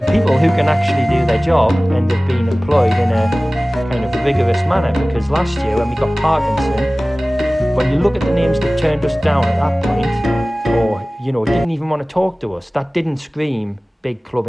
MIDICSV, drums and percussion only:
0, 0, Header, 1, 2, 480
1, 0, Start_track
1, 0, Key_signature, -5, "minor"
1, 0, Tempo, 406780
1, 568, Time_signature, 4, 2, 24, 8
1, 13748, End_track
2, 0, Start_track
2, 0, Title_t, "Drums"
2, 85, Note_on_c, 9, 65, 61
2, 85, Note_on_c, 9, 66, 75
2, 93, Note_on_c, 9, 60, 63
2, 93, Note_on_c, 9, 61, 78
2, 203, Note_off_c, 9, 65, 0
2, 203, Note_off_c, 9, 66, 0
2, 211, Note_off_c, 9, 60, 0
2, 211, Note_off_c, 9, 61, 0
2, 322, Note_on_c, 9, 65, 90
2, 326, Note_on_c, 9, 75, 62
2, 440, Note_off_c, 9, 65, 0
2, 444, Note_off_c, 9, 75, 0
2, 574, Note_on_c, 9, 60, 63
2, 692, Note_off_c, 9, 60, 0
2, 799, Note_on_c, 9, 65, 69
2, 819, Note_on_c, 9, 60, 31
2, 917, Note_off_c, 9, 65, 0
2, 937, Note_off_c, 9, 60, 0
2, 1037, Note_on_c, 9, 65, 85
2, 1037, Note_on_c, 9, 66, 57
2, 1046, Note_on_c, 9, 75, 66
2, 1055, Note_on_c, 9, 60, 55
2, 1155, Note_off_c, 9, 65, 0
2, 1155, Note_off_c, 9, 66, 0
2, 1164, Note_off_c, 9, 75, 0
2, 1173, Note_off_c, 9, 60, 0
2, 1289, Note_on_c, 9, 60, 34
2, 1407, Note_off_c, 9, 60, 0
2, 1517, Note_on_c, 9, 65, 87
2, 1521, Note_on_c, 9, 75, 63
2, 1526, Note_on_c, 9, 60, 63
2, 1635, Note_off_c, 9, 65, 0
2, 1639, Note_off_c, 9, 75, 0
2, 1644, Note_off_c, 9, 60, 0
2, 1771, Note_on_c, 9, 60, 32
2, 1889, Note_off_c, 9, 60, 0
2, 1997, Note_on_c, 9, 65, 61
2, 1997, Note_on_c, 9, 66, 78
2, 2010, Note_on_c, 9, 60, 64
2, 2010, Note_on_c, 9, 61, 76
2, 2115, Note_off_c, 9, 65, 0
2, 2115, Note_off_c, 9, 66, 0
2, 2128, Note_off_c, 9, 60, 0
2, 2128, Note_off_c, 9, 61, 0
2, 2476, Note_on_c, 9, 65, 92
2, 2482, Note_on_c, 9, 75, 62
2, 2489, Note_on_c, 9, 60, 61
2, 2594, Note_off_c, 9, 65, 0
2, 2600, Note_off_c, 9, 75, 0
2, 2607, Note_off_c, 9, 60, 0
2, 2713, Note_on_c, 9, 65, 68
2, 2831, Note_off_c, 9, 65, 0
2, 2956, Note_on_c, 9, 66, 59
2, 2966, Note_on_c, 9, 60, 57
2, 3074, Note_off_c, 9, 66, 0
2, 3084, Note_off_c, 9, 60, 0
2, 3200, Note_on_c, 9, 65, 66
2, 3318, Note_off_c, 9, 65, 0
2, 3435, Note_on_c, 9, 75, 60
2, 3436, Note_on_c, 9, 65, 87
2, 3446, Note_on_c, 9, 60, 61
2, 3553, Note_off_c, 9, 75, 0
2, 3554, Note_off_c, 9, 65, 0
2, 3564, Note_off_c, 9, 60, 0
2, 3919, Note_on_c, 9, 65, 63
2, 3919, Note_on_c, 9, 66, 76
2, 3921, Note_on_c, 9, 60, 61
2, 3921, Note_on_c, 9, 61, 77
2, 4037, Note_off_c, 9, 65, 0
2, 4037, Note_off_c, 9, 66, 0
2, 4039, Note_off_c, 9, 60, 0
2, 4039, Note_off_c, 9, 61, 0
2, 4155, Note_on_c, 9, 65, 84
2, 4158, Note_on_c, 9, 75, 63
2, 4273, Note_off_c, 9, 65, 0
2, 4276, Note_off_c, 9, 75, 0
2, 4407, Note_on_c, 9, 60, 62
2, 4525, Note_off_c, 9, 60, 0
2, 4632, Note_on_c, 9, 65, 68
2, 4655, Note_on_c, 9, 60, 31
2, 4750, Note_off_c, 9, 65, 0
2, 4773, Note_off_c, 9, 60, 0
2, 4875, Note_on_c, 9, 65, 91
2, 4875, Note_on_c, 9, 66, 54
2, 4876, Note_on_c, 9, 75, 64
2, 4891, Note_on_c, 9, 60, 60
2, 4993, Note_off_c, 9, 65, 0
2, 4993, Note_off_c, 9, 66, 0
2, 4994, Note_off_c, 9, 75, 0
2, 5009, Note_off_c, 9, 60, 0
2, 5130, Note_on_c, 9, 60, 34
2, 5248, Note_off_c, 9, 60, 0
2, 5359, Note_on_c, 9, 65, 86
2, 5361, Note_on_c, 9, 75, 63
2, 5369, Note_on_c, 9, 60, 58
2, 5477, Note_off_c, 9, 65, 0
2, 5479, Note_off_c, 9, 75, 0
2, 5487, Note_off_c, 9, 60, 0
2, 5616, Note_on_c, 9, 60, 35
2, 5734, Note_off_c, 9, 60, 0
2, 5839, Note_on_c, 9, 65, 65
2, 5839, Note_on_c, 9, 66, 75
2, 5857, Note_on_c, 9, 60, 62
2, 5857, Note_on_c, 9, 61, 73
2, 5957, Note_off_c, 9, 65, 0
2, 5957, Note_off_c, 9, 66, 0
2, 5975, Note_off_c, 9, 60, 0
2, 5975, Note_off_c, 9, 61, 0
2, 6321, Note_on_c, 9, 65, 90
2, 6325, Note_on_c, 9, 75, 59
2, 6328, Note_on_c, 9, 60, 63
2, 6439, Note_off_c, 9, 65, 0
2, 6443, Note_off_c, 9, 75, 0
2, 6446, Note_off_c, 9, 60, 0
2, 6561, Note_on_c, 9, 65, 68
2, 6679, Note_off_c, 9, 65, 0
2, 6805, Note_on_c, 9, 66, 57
2, 6812, Note_on_c, 9, 60, 61
2, 6923, Note_off_c, 9, 66, 0
2, 6930, Note_off_c, 9, 60, 0
2, 7042, Note_on_c, 9, 65, 67
2, 7160, Note_off_c, 9, 65, 0
2, 7278, Note_on_c, 9, 65, 93
2, 7287, Note_on_c, 9, 60, 65
2, 7287, Note_on_c, 9, 75, 64
2, 7396, Note_off_c, 9, 65, 0
2, 7405, Note_off_c, 9, 60, 0
2, 7405, Note_off_c, 9, 75, 0
2, 7760, Note_on_c, 9, 65, 64
2, 7760, Note_on_c, 9, 66, 75
2, 7765, Note_on_c, 9, 60, 62
2, 7765, Note_on_c, 9, 61, 75
2, 7878, Note_off_c, 9, 65, 0
2, 7878, Note_off_c, 9, 66, 0
2, 7883, Note_off_c, 9, 60, 0
2, 7883, Note_off_c, 9, 61, 0
2, 7999, Note_on_c, 9, 65, 89
2, 8011, Note_on_c, 9, 75, 62
2, 8117, Note_off_c, 9, 65, 0
2, 8129, Note_off_c, 9, 75, 0
2, 8248, Note_on_c, 9, 60, 63
2, 8366, Note_off_c, 9, 60, 0
2, 8483, Note_on_c, 9, 65, 67
2, 8491, Note_on_c, 9, 60, 30
2, 8601, Note_off_c, 9, 65, 0
2, 8609, Note_off_c, 9, 60, 0
2, 8724, Note_on_c, 9, 65, 85
2, 8724, Note_on_c, 9, 66, 58
2, 8733, Note_on_c, 9, 60, 57
2, 8733, Note_on_c, 9, 75, 67
2, 8842, Note_off_c, 9, 65, 0
2, 8842, Note_off_c, 9, 66, 0
2, 8851, Note_off_c, 9, 60, 0
2, 8851, Note_off_c, 9, 75, 0
2, 8973, Note_on_c, 9, 60, 33
2, 9091, Note_off_c, 9, 60, 0
2, 9205, Note_on_c, 9, 65, 90
2, 9211, Note_on_c, 9, 75, 65
2, 9215, Note_on_c, 9, 60, 63
2, 9323, Note_off_c, 9, 65, 0
2, 9329, Note_off_c, 9, 75, 0
2, 9333, Note_off_c, 9, 60, 0
2, 9462, Note_on_c, 9, 60, 32
2, 9580, Note_off_c, 9, 60, 0
2, 9685, Note_on_c, 9, 65, 63
2, 9685, Note_on_c, 9, 66, 80
2, 9697, Note_on_c, 9, 60, 66
2, 9697, Note_on_c, 9, 61, 74
2, 9803, Note_off_c, 9, 65, 0
2, 9803, Note_off_c, 9, 66, 0
2, 9815, Note_off_c, 9, 60, 0
2, 9815, Note_off_c, 9, 61, 0
2, 10166, Note_on_c, 9, 65, 92
2, 10171, Note_on_c, 9, 75, 58
2, 10178, Note_on_c, 9, 60, 63
2, 10284, Note_off_c, 9, 65, 0
2, 10289, Note_off_c, 9, 75, 0
2, 10296, Note_off_c, 9, 60, 0
2, 10406, Note_on_c, 9, 65, 71
2, 10524, Note_off_c, 9, 65, 0
2, 10648, Note_on_c, 9, 66, 58
2, 10658, Note_on_c, 9, 60, 58
2, 10766, Note_off_c, 9, 66, 0
2, 10776, Note_off_c, 9, 60, 0
2, 10887, Note_on_c, 9, 65, 65
2, 11005, Note_off_c, 9, 65, 0
2, 11124, Note_on_c, 9, 65, 87
2, 11130, Note_on_c, 9, 75, 65
2, 11134, Note_on_c, 9, 60, 61
2, 11242, Note_off_c, 9, 65, 0
2, 11248, Note_off_c, 9, 75, 0
2, 11252, Note_off_c, 9, 60, 0
2, 11606, Note_on_c, 9, 65, 64
2, 11606, Note_on_c, 9, 66, 71
2, 11614, Note_on_c, 9, 60, 63
2, 11614, Note_on_c, 9, 61, 77
2, 11724, Note_off_c, 9, 65, 0
2, 11724, Note_off_c, 9, 66, 0
2, 11732, Note_off_c, 9, 60, 0
2, 11732, Note_off_c, 9, 61, 0
2, 11840, Note_on_c, 9, 65, 87
2, 11855, Note_on_c, 9, 75, 63
2, 11958, Note_off_c, 9, 65, 0
2, 11973, Note_off_c, 9, 75, 0
2, 12081, Note_on_c, 9, 65, 96
2, 12091, Note_on_c, 9, 61, 90
2, 12091, Note_on_c, 9, 75, 83
2, 12199, Note_off_c, 9, 65, 0
2, 12209, Note_off_c, 9, 61, 0
2, 12209, Note_off_c, 9, 75, 0
2, 12567, Note_on_c, 9, 65, 96
2, 12572, Note_on_c, 9, 75, 94
2, 12580, Note_on_c, 9, 61, 93
2, 12685, Note_off_c, 9, 65, 0
2, 12690, Note_off_c, 9, 75, 0
2, 12698, Note_off_c, 9, 61, 0
2, 13531, Note_on_c, 9, 65, 92
2, 13533, Note_on_c, 9, 75, 95
2, 13535, Note_on_c, 9, 61, 88
2, 13649, Note_off_c, 9, 65, 0
2, 13651, Note_off_c, 9, 75, 0
2, 13653, Note_off_c, 9, 61, 0
2, 13748, End_track
0, 0, End_of_file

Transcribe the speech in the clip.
people who can actually do their job and have been employed in a kind of rigorous manner. Because last year, when we got Parkinson, when you look at the names that turned us down at that point, or you know, didn't even want to talk to us, that didn't scream big club